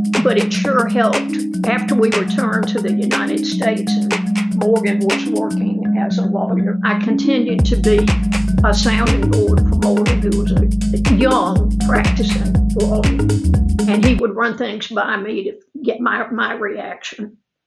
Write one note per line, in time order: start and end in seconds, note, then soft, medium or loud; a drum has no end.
0.05 shaker medium
0.15 0.28 F#3 medium
0.15 kick loud
0.15 cross-stick loud
0.15 clap loud
0.15 shaker medium
0.30 0.39 G#3 medium
0.30 shaker soft
0.40 clap medium
0.40 shaker medium
0.54 0.60 F#3 medium
0.54 shaker soft
0.65 0.78 G#3 medium
0.65 kick loud
0.65 shaker medium
0.79 cross-stick medium
0.79 shaker medium
0.89 0.98 G#3 medium
0.89 shaker medium
1.04 shaker soft
1.14 1.28 C#4 medium
1.14 kick loud
1.14 cross-stick loud
1.14 clap loud
1.14 shaker medium
1.29 1.34 D#4 medium
1.29 shaker medium
1.39 shaker medium
1.54 1.59 F#3 medium
1.54 shaker medium
1.64 1.77 G#3 medium
1.64 kick loud
1.64 shaker medium
1.78 shaker medium
1.88 2.03 G#3 loud
1.88 shaker medium
2.03 shaker medium
2.13 2.27 F#3 medium
2.13 kick loud
2.13 cross-stick loud
2.13 clap medium
2.13 shaker medium
2.28 2.38 G#3 medium
2.28 shaker medium
2.38 shaker medium
2.53 2.58 F#3 medium
2.53 shaker medium
2.63 2.76 G#3 medium
2.63 kick loud
2.63 shaker medium
2.77 cross-stick medium
2.77 shaker medium
2.88 2.96 G#3 medium
2.88 shaker medium
3.02 shaker medium
3.12 3.27 C#4 medium
3.12 kick loud
3.12 cross-stick loud
3.12 clap loud
3.12 shaker loud
3.27 3.33 D#4 medium
3.27 shaker medium
3.37 shaker loud
3.52 3.58 F#3 medium
3.52 shaker medium
3.62 3.75 G#3 medium
3.62 kick loud
3.62 shaker loud
3.77 shaker medium
3.87 4.01 G#3 loud
3.87 shaker loud
4.02 shaker medium
4.12 4.25 F#3 medium
4.12 kick loud
4.12 cross-stick loud
4.12 clap medium
4.12 shaker medium
4.27 4.36 G#3 medium
4.27 shaker medium
4.37 clap soft
4.37 shaker medium
4.51 4.57 F#3 medium
4.51 shaker medium
4.61 4.75 G#3 medium
4.61 kick loud
4.61 shaker medium
4.76 cross-stick medium
4.76 shaker medium
4.86 4.94 G#3 medium
4.86 shaker medium
5.01 shaker medium
5.11 5.25 C#4 medium
5.11 kick loud
5.11 cross-stick loud
5.11 clap medium
5.11 shaker loud
5.26 5.31 D#4 medium
5.26 shaker medium
5.36 shaker loud
5.50 5.56 F#3 medium
5.50 shaker medium
5.61 5.74 G#3 medium
5.85 5.99 G#3 loud
6.10 6.23 F#3 medium
6.24 6.34 G#3 medium
6.49 6.55 F#3 medium
6.60 6.73 G#3 medium
6.85 6.92 G#3 medium
7.10 7.23 C#4 medium
7.24 7.30 D#4 medium
7.49 7.54 F#3 medium
7.59 8.04 G#1 loud
7.59 7.72 G#3 medium
7.59 kick loud
7.59 shaker medium
7.74 shaker medium
7.84 7.98 G#3 loud
7.84 open hi-hat loud
7.84 shaker loud
7.98 cross-stick loud
7.98 shaker medium
8.09 8.22 F#3 medium
8.09 kick loud
8.09 clap loud
8.09 shaker medium
8.23 8.32 G#3 medium
8.23 shaker medium
8.33 9.16 G#1 medium
8.33 clap medium
8.33 open hi-hat medium
8.33 shaker medium
8.48 8.54 F#3 medium
8.48 shaker medium
8.58 8.71 G#3 medium
8.58 kick loud
8.58 shaker medium
8.73 shaker loud
8.83 8.91 G#3 medium
8.83 open hi-hat loud
8.83 shaker medium
8.98 shaker medium
9.08 9.22 C#4 medium
9.08 kick loud
9.08 clap loud
9.08 shaker loud
9.22 9.40 G#2 loud
9.22 9.28 D#4 medium
9.22 cross-stick medium
9.22 shaker medium
9.33 cross-stick medium
9.33 open hi-hat medium
9.33 shaker loud
9.47 9.78 D#2 loud
9.47 9.53 F#3 medium
9.47 shaker medium
9.57 9.71 G#3 medium
9.57 kick loud
9.57 shaker loud
9.72 shaker medium
9.82 9.96 G#3 loud
9.82 cross-stick medium
9.82 open hi-hat medium
9.82 shaker loud
9.97 cross-stick loud
9.97 shaker medium
10.07 10.20 F#3 medium
10.07 kick loud
10.07 clap medium
10.07 shaker medium
10.22 10.31 G#3 medium
10.22 shaker medium
10.32 11.15 G#1 medium
10.32 open hi-hat medium
10.32 shaker loud
10.46 10.52 F#3 medium
10.46 shaker medium
10.57 10.70 G#3 medium
10.57 kick loud
10.57 shaker medium
10.71 shaker loud
10.81 10.89 G#3 medium
10.81 open hi-hat medium
10.81 shaker medium
10.96 shaker medium
11.06 11.20 C#4 medium
11.06 kick loud
11.06 clap loud
11.06 shaker loud
11.21 11.26 D#4 medium
11.21 cross-stick medium
11.21 shaker medium
11.31 cross-stick medium
11.31 open hi-hat medium
11.31 shaker medium
11.46 11.51 F#3 medium
11.46 shaker medium
11.56 12.01 G#1 loud
11.56 11.69 G#3 medium
11.56 kick loud
11.56 shaker loud
11.71 shaker medium
11.81 11.94 G#3 loud
11.81 open hi-hat medium
11.81 shaker loud
11.95 cross-stick medium
11.95 shaker medium
12.05 12.19 F#3 medium
12.05 kick loud
12.05 clap medium
12.05 shaker medium
12.20 12.29 G#3 medium
12.20 shaker medium
12.30 13.13 G#1 medium
12.30 clap medium
12.30 open hi-hat medium
12.30 shaker loud
12.45 12.50 F#3 medium
12.45 shaker medium
12.55 12.68 G#3 medium
12.55 kick loud
12.55 shaker medium
12.70 shaker loud
12.80 12.88 G#3 medium
12.80 open hi-hat medium
12.80 shaker medium
12.95 shaker medium
13.04 13.18 C#4 medium
13.04 kick loud
13.04 clap loud
13.04 shaker loud
13.19 13.37 G#2 loud
13.19 13.25 D#4 medium
13.19 cross-stick medium
13.19 shaker medium
13.30 cross-stick medium
13.30 open hi-hat medium
13.30 shaker loud
13.44 13.75 D#2 loud
13.44 13.50 F#3 medium
13.44 shaker medium
13.54 13.67 G#3 medium
13.54 kick loud
13.54 shaker loud
13.69 shaker medium
13.79 13.93 G#3 loud
13.79 cross-stick medium
13.79 open hi-hat medium
13.79 shaker loud
13.94 cross-stick medium
13.94 shaker medium
14.04 14.17 F#3 medium
14.04 kick loud
14.04 clap medium
14.04 shaker medium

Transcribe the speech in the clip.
but it sure helped after we returned to the United States and Morgan was working as a lawyer. I continued to be a sounding board for Morgan, who was a young practicing lawyer and he would run things by me to get my my reaction.